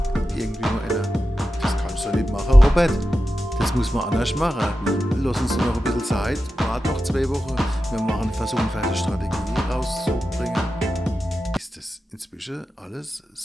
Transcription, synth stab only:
Already playing: G3 A#3 D4 F4 A4
0.15 G3 A#3 D4 F4 A4
0.90 G3 A#3 D4 F4 A4
2.13 G3 A#3 D4 F4 A4
2.88 G3 A#3 D4 F4 A4
4.12 G3 A#3 D4 F4 A4
4.86 G3 A#3 D4 F4 A4
5.50 G3 A#3 D4 F4 C5
5.85 G3 A#3 D4 F4 A4
6.10 G3 C4 E4 F4 A4
6.84 G3 C4 E4 F4 A4
8.08 G3 C4 E4 F4 A4
8.83 G3 C4 E4 F4 A4
10.07 G3 C4 E4 F4 A4
10.81 G3 C4 E4 F4 A4

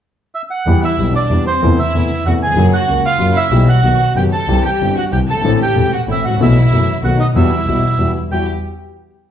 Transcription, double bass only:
0.66 E2
0.98 B1
1.29 E2
1.63 E2
1.94 E2
2.25 E2
2.57 F#1
2.88 C#2
3.19 F#1
3.50 B1
3.83 B1
4.15 F#1
4.48 C2
4.80 G1
5.12 C2
5.28 G1
5.45 A1
5.76 E1
6.07 A1
6.24 A1
6.39 B1
6.71 F#1
7.02 B1
7.34 E2
7.65 B1
7.98 E2
8.31 E2

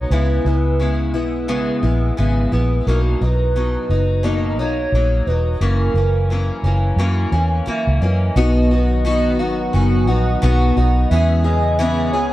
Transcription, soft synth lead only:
Already playing: C#5
0.10 B4
2.86 A#4
3.19 B4
4.23 D#5
4.59 C#5
5.26 B4
5.62 A#4
7.68 E5
8.00 D#5
8.71 D#5
9.39 F#5
9.74 G#5
10.07 F#5
11.10 E5
11.44 D#5
11.78 E5
12.12 C#5

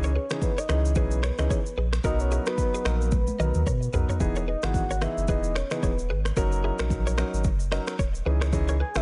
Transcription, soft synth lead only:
0.04 C#5
0.43 B4
0.58 D#5
0.97 B4
2.05 D#5
2.20 C#5
2.47 B4
2.86 A#4
3.13 B4
4.48 D#5
4.64 F#5
5.02 E5
5.29 D#5
5.56 C#5
5.72 B4
8.81 G#5
8.96 E5

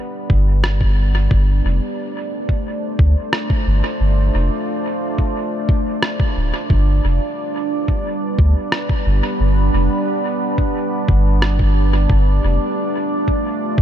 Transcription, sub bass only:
0.30 G1
1.31 G1
1.64 F1
2.99 D2
3.66 G1
4.00 G1
4.34 F1
6.36 D1
6.70 G1
7.04 F1
8.39 D2
9.06 G1
9.40 G1
9.73 F1
11.08 G1
12.10 G1
12.43 F1
13.78 D2

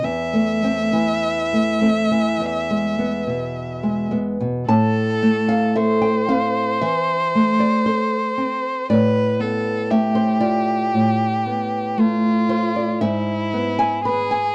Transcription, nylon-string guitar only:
0.03 E2
0.33 A3
0.63 A3 C4
0.93 E3
1.53 A3
1.81 A3 C4
2.11 E3
2.40 E2
2.71 G#3
2.98 G#3 B3
3.27 B2
3.83 G#3
4.11 G#3 B3
4.40 B2
4.68 A2 A5
5.23 A3
5.49 F5
5.76 A4 E5
6.02 G5
6.29 C4 F5
6.81 E3 E5
7.35 A3
7.60 D5
7.86 A4 C5
8.38 C4
8.90 A2 D5
9.40 B3
9.91 A3 E5
10.15 C5
10.40 F4 D5
10.94 A2
11.46 B3
11.98 A3
12.49 F4 C5
12.76 D5
13.01 G#2 E5
13.54 B3
13.79 G#5
14.05 B4 B5
14.31 G#5

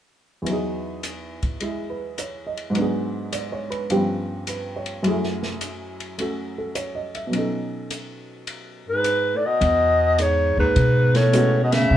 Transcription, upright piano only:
0.42 E2 E3
0.47 F#3 D#4
0.53 G#4
1.61 G#3 E4 G#4
1.90 B4
2.19 C#5
2.47 D#5
2.70 G#2 F#3
2.76 B3 D4
2.81 G#4
3.33 D5
3.52 C#5
3.70 B4
3.90 G2 F3 B3 C#4 G4
4.49 B4
4.76 C#5
5.03 F#2 F#3 A3
5.07 E4 G#4
6.18 A3 C#4 F#4 A4
6.58 A4
6.75 C#5
6.95 D#5
7.15 E5
7.27 B2 F#3
7.32 C#4 D#4
7.39 A4
11.33 G#3 B3 C#4 F#4

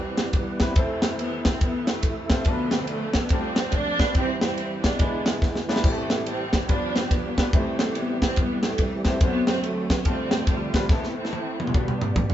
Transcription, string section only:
Already playing: E3 G3 C4
0.36 E3 G3 B3
0.77 C3 E3 A3
1.19 B3
1.47 C4
1.64 E3 B3
1.90 C3 E3 A3
2.48 D3 F3 B3
2.75 C4
2.89 A3
3.17 B3
3.32 F3 A3 C4
3.74 F3 A3 D4
4.15 E3 G3 C4
4.41 E3 G3 C4
4.84 G#3 B3 D4
5.85 C3 E3 A3
6.28 E3 G3 C4
6.70 F3 B3 D4
6.97 C4
7.12 D3 F3 B3
7.54 C3 E3 A3
7.96 B3
8.23 C4
8.38 E3 G3 B3
8.64 C3 E3 A3
9.22 F#3 B3
9.49 C4
9.64 A3
9.92 B3
10.06 F3 A3 C4
10.49 C3 D3 G3
10.90 E3 B3
11.17 E3 A3 C4
11.58 D3 G3 B3

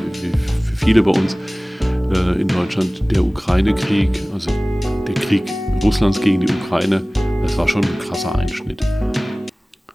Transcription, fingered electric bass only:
0.34 A1
0.49 A1
1.82 B1
3.01 A1
3.34 muted fingered electric bass stroke
3.49 B1
4.48 G#1
5.68 F#1
5.82 F#1
7.15 G#1
8.34 F#1
8.68 muted fingered electric bass stroke
8.82 G#1

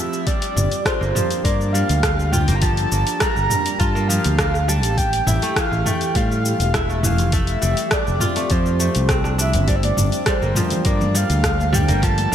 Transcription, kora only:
Already playing: F3 G3 A3 F4
0.27 G3
0.85 F4
1.01 A#3
1.15 F3
1.45 A#3
1.74 G3
2.33 F4
2.48 A#3
2.62 F3
2.92 A#3
3.21 G3
3.79 F4
3.95 A#3
4.09 F3
4.39 A#3
4.68 G3
5.27 E4
5.42 A3
5.57 E3
5.86 A3
6.15 G3
6.74 E4
6.90 A3
7.03 E3
7.33 A3
7.62 G3
8.21 F4
8.36 A3
8.51 F3
8.80 A3
9.09 C4
9.24 D4
9.38 D4
9.68 G3
10.26 G3
10.42 A#3
10.56 F3
10.85 A#3
11.14 G3
11.73 G3
11.88 A#3
12.02 F3

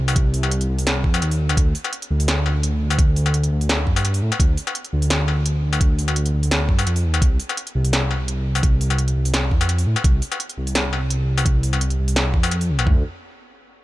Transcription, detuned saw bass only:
Already playing: C2
0.69 C2
1.04 F2
1.22 D#2
1.40 D2
1.57 D2
2.10 D2
3.52 D2
3.87 G2
4.22 A2
4.40 D2
4.93 D2
6.33 D2
6.69 G2
6.86 F2
7.04 D#2
7.22 C2
7.75 C2
9.16 C2
9.51 F2
9.87 A2
10.04 C2
10.57 C2
11.98 C2
12.34 F2
12.69 C2
12.79 A#1
12.87 D2

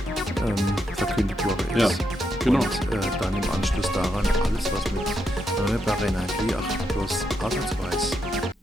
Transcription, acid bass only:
0.06 F3
0.16 F#4
0.27 G#3
0.37 F3
0.47 F3
0.78 F3
0.88 F3
0.98 F#4
1.08 F#3
1.18 G#3
1.28 F#3
1.39 F3
1.49 F#3
1.59 F3
1.69 F3
1.80 F#4
1.90 G#3
2.00 F3
2.10 F3
2.41 F3
2.51 F3
2.61 F#4
2.71 F#3
2.82 G#3
2.92 F#3
3.02 C4
3.12 F3
3.22 C4
3.33 G#3
3.43 F3
3.53 F3
3.63 F#3
3.73 F#3
4.04 F#3
4.14 F#3
4.24 G#3
4.35 G#3
4.45 A#3
4.55 G#3
4.65 F#4
4.75 G#3
4.86 F#3
4.96 F#3
5.06 G#3
5.16 A#3
5.26 F#3
5.37 F#3
5.67 F#3
5.77 F#3
5.88 G#3
5.98 G#3
6.08 A#3
6.18 G#3
6.29 F#4
6.39 G#3
6.49 F#3
6.59 F#3
6.69 G#3
6.80 A#3
6.90 F#3
7.00 F#3
7.31 F#3
7.41 F#3
7.51 G#3
7.61 G#3
7.71 A#3
7.82 G#3
7.92 F#4
8.02 G#3
8.12 F#3
8.22 F#3
8.33 G#3
8.43 A#3

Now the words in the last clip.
ähm, verkündet worden ist. Ja, genau. Und äh, dann im Anschluss daran alles, was mit erneuerbarer Energie auch bloß ersatzweise